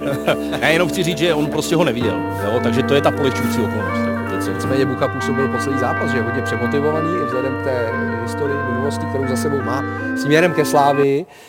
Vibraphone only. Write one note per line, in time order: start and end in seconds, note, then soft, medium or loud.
0.13 0.23 A4 medium
0.31 0.41 D4 medium
0.50 0.60 A4 medium
0.69 0.89 D4 medium
1.07 1.17 A4 medium
1.26 1.36 D4 medium
1.45 1.55 A4 medium
1.63 1.73 D4 medium
1.82 1.92 A4 medium
2.01 2.21 D4 medium
2.38 2.48 G4 medium
2.57 2.67 A#3 medium
2.76 2.86 A#4 medium
2.95 3.05 D4 medium
3.13 3.24 G4 medium
3.32 3.52 A#3 medium
3.70 3.80 A#4 medium
3.89 3.99 A#3 medium
4.07 4.17 G4 medium
4.26 4.36 D4 medium
4.45 4.55 A#4 medium
4.64 4.84 D4 medium
5.02 5.12 G4 medium
5.21 5.30 A#3 medium
5.39 5.49 A#4 medium
5.58 5.68 D4 medium
5.78 5.88 G4 medium
5.97 6.17 A#3 medium
6.35 6.45 A#4 medium
6.54 6.64 A#3 medium
6.73 6.84 G4 medium
6.93 7.03 D4 medium
7.12 7.23 A#4 medium
7.32 7.52 D4 medium
7.70 7.80 G4 medium
7.89 7.99 A#3 medium
8.08 8.18 A#4 medium
8.27 8.37 D4 medium
8.46 8.56 G4 medium
8.65 8.86 A#3 medium
9.03 9.13 A#4 medium
9.23 9.33 A#3 medium
9.42 9.52 G4 medium
9.61 9.71 D4 medium
9.80 9.90 A#4 medium
9.98 10.19 C4 medium
10.36 10.46 G4 medium
10.56 10.66 C4 medium
10.75 10.85 A4 medium
10.93 11.03 C4 medium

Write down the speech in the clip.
ne, jenom chci říct, že on prostě ho neviděl, jo, takže to je ta polehčující okolnost, jako to je celý. Nicméně Bucha působil po celý zápas, že je hodně přemotivovaný i vzhledem k té historii minulosti, kterou za sebou má, směrem ke Slávii.